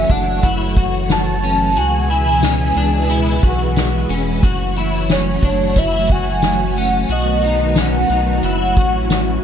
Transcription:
0.00 7.06 E3 medium
0.00 1.72 F#3 medium
0.00 1.72 A3 medium
0.00 1.72 F#4 medium
0.00 1.74 C#5 medium
0.00 0.13 E5 loud
0.10 0.41 F#1 loud
0.10 0.43 D4 medium
0.10 0.77 F#5 loud
0.10 kick loud
0.10 closed hi-hat medium
0.43 1.78 F#1 loud
0.43 0.76 E4 loud
0.43 kick medium
0.43 closed hi-hat medium
0.76 1.43 F#4 medium
0.76 kick loud
0.76 closed hi-hat medium
1.09 1.79 A5 loud
1.09 snare loud
1.09 closed hi-hat medium
1.09 tambourine medium
1.44 1.77 C#4 medium
1.44 closed hi-hat medium
1.77 2.72 C#2 loud
1.77 4.41 B2 medium
1.77 4.41 G#3 medium
1.77 4.41 B3 medium
1.77 4.41 E4 medium
1.77 2.10 F#4 medium
1.77 3.77 G#5 loud
1.77 closed hi-hat medium
2.10 2.43 E4 medium
2.10 closed hi-hat soft
2.43 2.76 C#4 medium
2.43 snare loud
2.43 closed hi-hat medium
2.43 tambourine medium
2.76 3.40 C#2 loud
2.76 3.10 D4 medium
2.76 closed hi-hat medium
3.10 3.43 E4 medium
3.10 closed hi-hat medium
3.43 4.06 B1 loud
3.43 4.10 F#4 medium
3.43 kick loud
3.43 closed hi-hat medium
3.76 snare loud
3.76 closed hi-hat medium
3.76 tambourine medium
4.09 4.44 E1 loud
4.09 4.43 C#4 medium
4.09 closed hi-hat medium
4.43 5.39 F#1 loud
4.43 7.07 F#3 medium
4.43 9.44 A3 medium
4.43 7.07 F#4 medium
4.43 4.76 F#4 medium
4.43 7.07 C#5 medium
4.43 kick loud
4.43 closed hi-hat medium
4.76 5.10 E4 medium
4.76 closed hi-hat medium
5.10 5.43 C#4 medium
5.10 5.42 C#5 loud
5.10 snare loud
5.10 closed hi-hat medium
5.10 tambourine medium
5.43 5.74 F#1 loud
5.43 5.77 D4 medium
5.43 5.80 C#5 medium
5.43 kick loud
5.43 closed hi-hat medium
5.76 7.05 F#1 loud
5.76 6.10 E4 medium
5.76 6.13 E5 loud
5.76 kick medium
5.76 closed hi-hat medium
6.09 6.77 F#4 medium
6.09 6.80 G#5 loud
6.09 kick loud
6.09 closed hi-hat medium
6.42 snare loud
6.42 closed hi-hat medium
6.42 tambourine medium
6.76 7.10 C#4 medium
6.76 7.11 F#5 loud
6.76 closed hi-hat medium
7.09 8.05 B1 loud
7.09 8.41 D#3 medium
7.09 9.44 F#3 medium
7.09 8.41 B3 medium
7.09 9.44 F#4 medium
7.09 7.43 F#4 loud
7.09 7.80 D#5 loud
7.09 closed hi-hat medium
7.42 7.77 D#4 medium
7.42 closed hi-hat medium
7.76 8.10 C#4 medium
7.76 8.44 F#5 loud
7.76 snare loud
7.76 closed hi-hat medium
7.76 tambourine medium
8.10 8.41 B1 loud
8.10 8.44 D#4 medium
8.10 closed hi-hat medium
8.43 8.75 F#1 loud
8.43 9.44 E3 medium
8.43 9.44 C#4 medium
8.43 8.77 E4 medium
8.43 9.40 F#5 loud
8.43 closed hi-hat medium
8.76 9.40 A1 medium
8.76 9.43 F#4 medium
8.76 kick loud
8.76 closed hi-hat medium
9.10 snare loud
9.10 closed hi-hat medium
9.10 tambourine medium

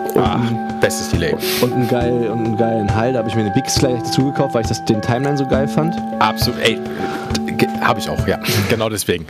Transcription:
0.00 0.25 F#4 medium
0.00 0.25 E5 medium
0.00 0.53 G5 medium
0.25 0.83 A3 medium
0.25 cajon bass medium
0.25 cajon slap soft
0.54 1.42 G5 medium
0.69 cajon slap soft
0.83 1.42 C#5 medium
1.13 2.00 E5 medium
1.13 cajon bass medium
1.42 2.01 F#4 medium
1.57 cajon slap soft
1.71 2.29 G5 medium
2.00 3.73 E3 medium
2.00 2.59 E4 medium
2.00 cajon bass soft
2.00 cajon slap soft
2.30 2.57 G5 medium
2.45 cajon slap soft
2.59 2.87 G5 medium
2.88 3.46 G5 medium
2.88 cajon bass medium
3.17 3.76 C#5 medium
3.32 cajon slap soft
3.47 4.05 G5 medium
3.76 5.49 E3 medium
3.76 4.36 E4 medium
3.76 cajon bass medium
3.92 cajon slap soft
4.06 4.34 G5 medium
4.20 cajon slap soft
4.35 4.63 G5 medium
4.64 5.22 G5 medium
4.64 cajon bass medium
4.64 cajon slap soft
4.80 cajon slap soft
4.94 5.53 C#5 medium
4.94 cajon slap soft
5.09 cajon slap soft
5.23 5.82 G5 medium
5.53 6.12 A3 medium
5.53 cajon bass medium
5.53 cajon slap soft
5.83 6.71 G5 medium
5.97 cajon slap soft
6.12 6.71 C#5 medium
6.41 7.30 E5 medium
6.41 cajon bass medium
6.71 7.30 F#4 medium
6.86 cajon slap soft
7.00 7.58 G5 medium
7.30 7.89 A3 medium
7.30 cajon bass medium
7.30 cajon slap soft
7.59 8.48 G5 medium
7.75 cajon slap soft
7.89 8.48 C#5 medium
8.18 8.61 E5 medium
8.18 cajon bass medium
8.48 8.61 F#4 medium

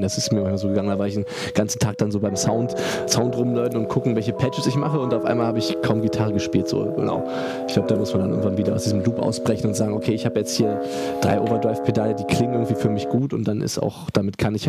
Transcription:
0.00 0.19 D#5 loud
0.24 0.94 C#5 medium
0.93 1.91 B4 medium
2.28 2.62 F#3 loud
2.28 2.63 F#4 loud
2.28 2.64 G#4 loud
2.32 2.65 B4 loud
2.32 2.65 E5 loud
2.81 3.71 F#3 medium
2.81 3.72 F#4 medium
2.81 3.72 G#4 medium
2.85 3.73 B4 medium
2.85 3.74 D#5 medium
4.36 4.69 B5 medium
4.72 4.90 C#6 medium
4.89 5.22 G#5 medium
5.04 5.38 E4 loud
5.04 5.40 G#4 loud
5.09 5.41 D#5 loud
5.57 6.36 E4 medium
5.57 6.37 G#4 medium
5.63 6.39 B4 medium
6.44 6.62 B4 medium
6.64 6.77 D#5 medium
6.78 6.96 E5 medium
6.98 7.30 F#5 medium
7.10 7.67 C4 loud
7.10 7.68 G4 medium
7.10 7.69 B4 medium
7.10 7.69 D5 medium
7.15 7.70 E5 loud
7.47 7.78 G5 medium
7.79 8.14 B3 loud
7.79 8.14 F#4 loud
7.79 8.15 A#4 loud
7.83 8.16 C#5 loud
7.83 8.16 D#5 loud
8.34 9.23 B3 medium
8.34 9.24 F#4 medium
8.34 9.24 A#4 medium
8.38 9.25 C#5 medium
8.38 9.26 D#5 loud
10.57 10.91 C#4 loud
10.57 10.91 G#4 medium
10.57 10.92 B4 loud
10.61 10.93 D#5 loud
10.61 10.93 F5 loud
11.08 11.87 C#4 medium
11.08 11.88 G#4 medium
11.08 11.89 B4 medium
11.12 11.89 D#5 medium
11.12 11.90 G#5 medium
12.28 12.61 C#4 medium
12.28 12.62 G#4 medium
12.28 12.64 B4 medium
12.32 12.65 D#5 medium
12.32 12.66 F5 medium
12.62 13.19 C#4 medium
12.62 13.19 G#4 medium
12.62 13.19 B4 medium
12.66 13.19 D#5 medium
12.66 13.19 F5 loud

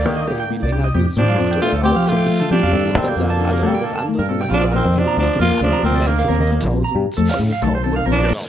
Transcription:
0.00 0.70 D3 medium
0.00 0.71 A#3 medium
0.05 0.24 D#3 medium
0.05 0.17 A#3 medium
0.05 0.15 G4 medium
0.17 0.26 D#5 medium
0.27 0.38 G4 medium
0.40 0.48 G5 medium
0.50 0.62 A#3 medium
0.63 0.90 C2 medium
0.63 0.71 D5 medium
0.72 0.84 D4 medium
0.72 0.82 G4 medium
0.84 0.92 D#5 medium
0.94 1.05 F2 medium
0.94 1.07 C4 medium
0.94 1.05 G4 medium
1.17 1.38 A2 medium
1.17 1.59 F3 medium
1.17 1.29 A#3 medium
1.17 1.59 D4 medium
1.17 1.28 G4 medium
1.28 1.37 F5 medium
1.38 1.57 F2 medium
1.38 1.51 C4 medium
1.51 1.59 G5 medium
1.60 1.72 A3 medium
1.60 1.73 D4 medium
1.60 1.72 F4 medium
1.60 1.71 G4 medium
1.72 1.92 D2 medium
1.72 1.81 A4 medium
1.83 1.95 A3 medium
1.83 2.09 C4 medium
1.83 1.94 G4 medium
1.83 2.10 G4 loud
1.95 2.41 F3 medium
1.95 2.04 F5 medium
2.06 2.51 A3 medium
2.06 2.51 F4 medium
2.06 2.16 G4 medium
2.17 2.25 G5 medium
2.29 2.40 A3 medium
2.40 2.48 A4 medium
2.50 2.61 F3 medium
2.50 2.98 G3 medium
2.50 2.62 C4 medium
2.50 2.98 D4 loud
2.50 2.61 G4 medium
2.63 2.71 F2 medium
2.63 2.71 F5 medium
2.73 2.95 G2 loud
2.73 2.85 C4 medium
2.73 2.83 A4 medium
2.95 3.10 D#3 medium
2.95 3.14 G3 medium
2.95 3.07 A#3 medium
2.95 3.11 C4 medium
2.95 3.05 A4 medium
3.08 4.29 D3 medium
3.08 4.29 A#3 medium
3.08 3.16 G5 medium
3.16 3.63 F2 medium
3.16 3.30 C4 medium
3.30 3.38 A5 medium
3.41 3.53 D4 medium
3.41 3.50 A4 medium
3.53 3.60 A#4 medium
3.62 3.80 G3 medium
3.62 3.75 A3 medium
3.62 3.73 A4 medium
3.74 3.82 G5 medium
3.84 3.94 A4 medium
3.96 4.04 A5 medium
4.08 4.20 A3 medium
4.19 4.45 G2 medium
4.19 4.27 A#4 medium
4.29 4.42 C4 medium
4.29 4.39 A4 medium
4.41 4.49 G5 medium
4.49 4.80 A#1 medium
4.49 4.64 C4 medium
4.49 4.60 F4 medium
4.54 4.66 F3 medium
4.54 4.63 D4 loud
4.62 4.71 D5 medium
4.71 4.85 A#3 medium
4.71 5.00 C4 medium
4.71 4.82 A#4 medium
4.77 5.01 D#3 medium
4.85 5.04 F2 medium
4.95 5.07 C4 medium
4.95 5.18 D4 medium
5.00 5.20 F3 medium
5.07 5.16 A#5 medium
5.17 5.27 D2 medium
5.17 5.30 D4 medium
5.17 5.39 D4 medium
5.21 5.40 F3 medium
5.39 5.50 F2 medium
5.39 5.61 A#3 medium
5.39 5.53 A#3 medium
5.39 5.61 F4 loud
5.39 5.49 A#4 medium
5.51 5.59 F5 medium
5.61 5.72 D2 medium
5.61 5.83 F3 medium
5.61 5.83 D4 medium
5.73 5.82 A#5 medium
5.83 6.21 D2 medium
5.83 6.09 F3 medium
5.83 5.96 A#3 medium
5.83 6.08 C4 medium
5.83 5.94 A#4 medium
5.95 6.04 D5 medium
6.07 6.74 D#3 medium
6.07 6.73 A#3 medium
6.07 6.19 D4 medium
6.07 6.17 A#4 medium
6.19 6.27 F5 medium
6.28 6.58 D#2 medium
6.28 6.41 C4 medium
6.28 6.38 A#4 medium
6.41 6.49 D#5 medium
6.51 6.63 A#3 medium
6.51 muted clean electric guitar stroke medium
6.63 6.82 A#1 loud
6.73 6.85 C4 medium
6.84 6.93 A#5 medium
6.95 7.05 G2 medium
6.95 7.08 G4 medium
7.17 7.28 F2 medium
7.17 7.29 A3 medium
7.17 7.27 A4 medium
7.29 7.38 F5 medium
7.39 7.50 A2 medium
7.52 7.61 F5 medium
7.62 8.00 B1 medium
7.62 7.74 A3 medium
7.62 7.72 A4 medium
7.75 7.83 C5 medium
7.84 7.97 C4 medium
7.84 7.94 A4 medium
7.96 8.05 F5 medium
8.06 8.33 A#1 medium
8.06 8.19 C4 medium
8.06 8.16 A#4 medium
8.12 8.33 F3 medium
8.12 8.33 D4 loud
8.19 8.27 D5 medium
8.28 8.33 A#3 medium
8.28 8.33 A#4 medium

